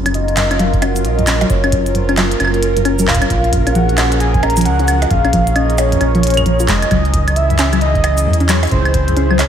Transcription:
Already playing: F#1 F#3 C#4 F4 A#4
0.06 C#4, closed hi-hat, claves
0.14 D#5, closed hi-hat
0.28 closed hi-hat
0.37 F#2, clap, closed hi-hat, percussion blips, cabasa
0.51 C#4, closed hi-hat, claves
0.59 F#3 F5, closed hi-hat
0.73 kick, closed hi-hat
0.82 C#4 F#5, closed hi-hat, percussion blips, claves
0.96 closed hi-hat, cabasa
1.05 A#1 D#5, closed hi-hat
1.19 F#2, closed hi-hat
1.27 C#4, clap, closed hi-hat, cabasa, claves
1.41 F#3, closed hi-hat, percussion blips
1.50 F#1 C#5, kick, closed hi-hat
1.64 C#4, closed hi-hat, claves
1.72 kick, closed hi-hat
1.86 closed hi-hat
1.95 F#2 C5, closed hi-hat
2.09 C#4, closed hi-hat, claves
2.17 F#3 A#4, clap, closed hi-hat, percussion blips
2.31 closed hi-hat
2.40 F#1 C#4, closed hi-hat, claves
2.45 claves
2.48 claves
2.54 closed hi-hat
2.63 closed hi-hat
2.77 F#2, closed hi-hat
2.85 C#4, closed hi-hat, claves
2.99 F#3, closed hi-hat, cabasa
3.08 F5, kick, clap
3.10 kick
3.13 kick, closed hi-hat
3.16 kick
3.19 C#4, kick, closed hi-hat, claves
3.30 A#1 F3 G#4, kick, closed hi-hat
3.44 closed hi-hat
3.53 F2, kick, closed hi-hat
3.67 C#4, closed hi-hat, claves
3.75 F3 F#5, closed hi-hat
3.89 closed hi-hat
3.98 C#4, clap, closed hi-hat, percussion blips, cabasa, claves
4.12 closed hi-hat
4.20 G#5, closed hi-hat
4.34 F2, kick, closed hi-hat
4.43 C#4 A#5, closed hi-hat, percussion blips, claves
4.50 closed hi-hat
4.57 F3, closed hi-hat, cabasa
4.61 closed hi-hat
4.65 C#2 F#5, closed hi-hat
4.79 C#4, closed hi-hat
4.88 closed hi-hat, cabasa, claves
5.02 closed hi-hat, percussion blips
5.10 A#1 F2 F5, kick, closed hi-hat
5.25 C#4, closed hi-hat, claves
5.33 F3, kick, closed hi-hat
5.47 closed hi-hat
5.56 C#4 D#5, closed hi-hat, claves
5.70 closed hi-hat
5.78 C#5, closed hi-hat, percussion blips, cabasa
5.92 F2, closed hi-hat
6.01 A#1 C#4, closed hi-hat, claves
6.15 F3, closed hi-hat
6.23 closed hi-hat
6.27 closed hi-hat
6.30 closed hi-hat
6.34 F2, closed hi-hat
6.37 closed hi-hat, claves
6.46 A#1 F3, closed hi-hat
6.60 F4, closed hi-hat, cabasa
6.68 F1 G#3 D#5, kick, clap, closed hi-hat
6.82 closed hi-hat, claves
6.91 C#2 E3 F#3 E4 G#4, kick, closed hi-hat, claves
7.05 closed hi-hat
7.14 F#2, kick, closed hi-hat
7.28 closed hi-hat, claves
7.36 E5, closed hi-hat
7.50 F#2, closed hi-hat
7.59 C#4, clap, closed hi-hat, percussion blips, cabasa
7.73 F#3, closed hi-hat, claves
7.81 D#5, closed hi-hat
7.95 F#2, kick, closed hi-hat
8.04 closed hi-hat, percussion blips, claves
8.18 closed hi-hat, cabasa
8.26 E2 F#2
8.33 closed hi-hat
8.40 C#4, closed hi-hat
8.49 F#3 C#5, clap, closed hi-hat, cabasa, claves
8.63 closed hi-hat, percussion blips
8.65 closed hi-hat
8.67 closed hi-hat
8.69 C#2, kick, closed hi-hat
8.71 F#2 C5, closed hi-hat
8.85 closed hi-hat, claves
8.94 kick, closed hi-hat
9.08 F#2, closed hi-hat
9.17 C#4, closed hi-hat
9.31 F#3, claves
9.39 C#5, clap, closed hi-hat, percussion blips, cabasa

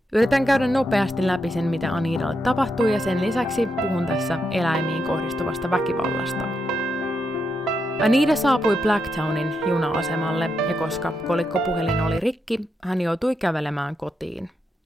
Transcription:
0.21 C2
0.54 G2
0.87 C3
1.18 F3
1.83 G2
2.16 C2
2.48 G2
2.80 C3 C5
3.13 F3
3.45 G5
3.77 G2 E5 F5
4.10 C3 D5
4.42 G3
4.75 F4 C5
5.07 G4
5.40 F4
5.72 G4 A#4
6.04 C3 C5
6.36 G3
6.69 F4 C5
7.01 G4
7.34 F4
7.66 G4 E5
7.99 D3 D5
8.31 A3
8.63 E4 C5
9.28 E4
9.62 A#4
9.94 D3 C5
10.26 A3
10.58 E3 D5
10.91 A4
11.23 D4
11.56 A4 F5
11.88 A1 A3 E5

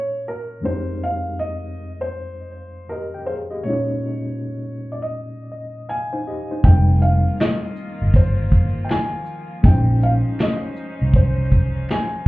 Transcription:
Already playing: A#2 G#3 C#4 D#4 F4 C#5
0.28 A#4
0.62 F2 G#3 C4 D#4 C5
0.67 G4 A#4
1.04 F5
1.39 D#5
2.01 C5
2.89 G4 A#4 D#5
3.14 A#4 G5
3.26 G#4 C5 F5
3.50 G4 D#5
3.63 A#2 G#3 C#4 C#5
3.68 D#4 F4 C#5
4.92 D5
5.02 D#5
5.52 D#5
5.89 F5 G#5
6.13 D#4 C5 G#5
6.27 G4 D#5
6.51 D#4 C5
6.63 F1 D#3 F3 G#3 A#3 C4 D#4 F4 G5, kick, closed hi-hat
6.68 G3 A4
6.76 A#4
7.02 F5, shaker
7.40 D#5, finger snap, snare, closed hi-hat
7.77 shaker
8.02 G1
8.14 C5, kick, closed hi-hat
8.52 kick, closed hi-hat, shaker
8.85 G5
8.89 G#5, finger snap, snare, closed hi-hat
9.26 shaker
9.63 A#1 G#3 C#4 D#4 C5 G5, kick, closed hi-hat
9.68 F4 C5
10.02 F5, shaker
10.39 D#5, finger snap, snare, closed hi-hat
10.76 shaker
11.02 C2
11.14 C5, kick, closed hi-hat
11.52 kick, shaker
11.89 G#5, finger snap, snare, closed hi-hat

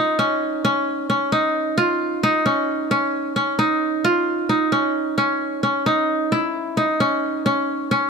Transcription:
Already playing: C#4 D#4 F4
0.19 C#4
0.65 C#4
1.10 C#4
1.32 D#4
1.78 F4
2.23 D#4
2.46 C#4
2.91 C#4
3.36 C#4
3.59 D#4
4.04 F4
4.49 D#4
4.72 C#4
5.18 C#4
5.63 C#4
5.86 D#4
6.32 E4
6.77 D#4
7.00 C#4
7.46 C#4
7.91 C#4

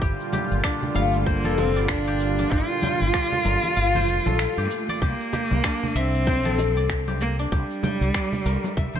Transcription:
Already playing: D4 A#4 C5 E5
0.01 G1 A#2 D3 G3 F4 G4, kick, shaker
0.20 shaker
0.33 G4, high bongo, low conga, shaker
0.51 G1, shaker
0.64 D4, finger snap, kick, shaker
0.82 high bongo, low conga, shaker
0.95 G1 A3 F5, low conga, shaker
1.14 shaker
1.26 A#3 C5, kick, shaker
1.44 F1 A4, high conga, shaker
1.58 C4, high bongo, high conga, shaker
1.76 G1 D5, shaker
1.89 D4, finger snap, kick, shaker
2.07 G4, shaker
2.20 shaker
2.39 D4, high conga, shaker
2.51 G1 F4 G4, kick, shaker
2.70 shaker
2.82 G5, high bongo, low conga, shaker
3.02 G1, shaker
3.14 D5, finger snap, kick, shaker
3.32 high bongo, low conga, shaker
3.45 G1 A#4, low conga, shaker
3.64 high bongo, high conga, shaker
3.76 G1 F5, shaker
3.95 C5, high conga, low conga, shaker
4.08 F1, shaker
4.26 A#1 A4, high conga, low conga, shaker
4.39 finger snap, shaker
4.58 G2 G4, high conga, shaker
4.65 A#3
4.71 A3, shaker
4.89 D5, high conga, shaker
5.02 C2 A#3 G4, kick, shaker
5.20 shaker
5.33 G4, high bongo, low conga, shaker
5.51 C2, low conga, shaker
5.64 D4, finger snap, kick, shaker
5.83 high bongo, low conga, shaker
5.95 C2 C4 E5, shaker
6.14 shaker
6.27 C5, kick, low conga, shaker
6.45 A#1 A4, high conga, shaker
6.58 high bongo, high conga, shaker
6.77 C2 D5, shaker
6.90 finger snap, kick, shaker
7.08 G4, high conga, low conga, shaker
7.21 A#3, shaker
7.39 D4, shaker
7.52 C2 G3 G4, kick, shaker
7.71 shaker
7.83 G5, high bongo, low conga, shaker
8.01 C2, shaker
8.14 D5, finger snap, kick, shaker
8.32 high bongo, low conga, shaker
8.46 C2 A#4, shaker
8.64 high bongo, low conga, shaker
8.77 C2 E5, kick, shaker
8.95 C5, high conga, low conga, shaker

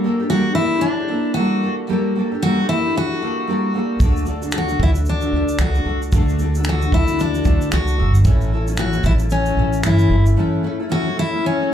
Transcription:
0.04 A#3 D4 G4 A4
0.20 D4 G4 A4
0.30 G3 A#3 D4 F#4 G4 A4
0.47 D4 G4 A4
0.55 A#3 D4 E4 G4
0.59 A4
0.74 D4 G4 A4
0.81 D4
1.00 D4 G4 A4
1.09 A#3 D4 G4 A4
1.34 G3 A#3 D4 F#4 G4 A4
1.63 A#3 D4 G4 A4
1.89 G3 A#3 D4 G4 A4
2.16 A#3 D4 G4 A4
2.32 D4 G4 A4
2.42 G3 A#3 D4 F#4 G4 A4
2.59 D4 G4 A4
2.69 A#3 D4 E4 G4 A4
2.85 D4 G4 A4
2.97 F#4
3.12 D4 G4 A4
3.21 A#3 D4 G4 A4
3.48 G3 A#3 D4 G4 A4
3.74 A#3 D4 G4 A4
4.00 D2 D3 A3 D4 F#4 A4, kick, shaker
4.17 shaker
4.26 A3 D4 F#4 A4, shaker
4.42 D4 F#4 A4, shaker
4.51 D3 A3 D4 F#4 A4, finger snap, shaker
4.58 F#4
4.67 D4 F#4 A4, shaker
4.80 D2 A3 D4 E4 F#4 A4, kick
4.93 D4 F#4 A4, shaker
5.05 D4, shaker
5.21 D4 F#4 A4, shaker
5.32 D2 A3 D4 F#4 A4
5.48 shaker
5.58 C#2 D3 A3 D4 F#4 A4, finger snap, shaker
5.74 D4 F#4 A4, shaker
5.85 C#2 A3 D4 F#4 A4
6.02 shaker
6.12 D2 D3 A3 D4 F#4 A4, kick, shaker
6.29 shaker
6.39 A3 D4 F#4 A4, shaker
6.55 F#4 A4, shaker
6.59 D4
6.64 D3 A3 D4 F#4 A4, finger snap, shaker
6.69 F#4
6.81 D4 F#4 A4, shaker
6.92 D2 A3 D4 E4 F#4 A4, kick
7.07 D4 F#4 A4, shaker
7.19 D4, shaker
7.34 D4 F#4 A4, shaker
7.44 D2 A3 D4 F#4 A4, kick, shaker
7.61 shaker
7.71 C#2 D3 A3 D4 F#4 A4, finger snap, shaker
7.88 shaker
7.97 G1 A3 D4 F#4 A4
8.15 shaker
8.25 A1 A2 E3 A3 C#4 E4 A4, kick, shaker
8.41 shaker
8.52 A3 C#4 E4 A4
8.67 A3 C#4 E4 A4, shaker
8.77 A2 E3 A3 C#4 E4 F#4 A4, finger snap, shaker
8.93 C#4 E4 A4, shaker
8.97 A3
9.04 A1 A3 C#4 E4, kick, shaker
9.08 A4
9.19 E4 A4, shaker
9.23 A3 C#4
9.30 C#4, shaker
9.46 A3 C#4 E4 A4, shaker
9.57 A1 A3 C#4 E4 A4
9.73 shaker
9.83 G1 A2 E3 A3 C#4 E4 A4, finger snap, shaker
9.99 shaker
10.09 G1 A3 C#4 E4 A4
10.26 shaker
10.36 A2 E3 A3 C#4 E4 A4
10.63 A3 C#4 E4 A4
10.80 A3 C#4 E4 A4
10.89 A2 E3 A3 C#4 E4 F#4 A4
11.06 A3 C#4 E4 A4
11.17 A3 C#4 E4 A4
11.33 A3 C#4 E4 A4
11.46 C#4
11.60 A3 C#4 E4 A4

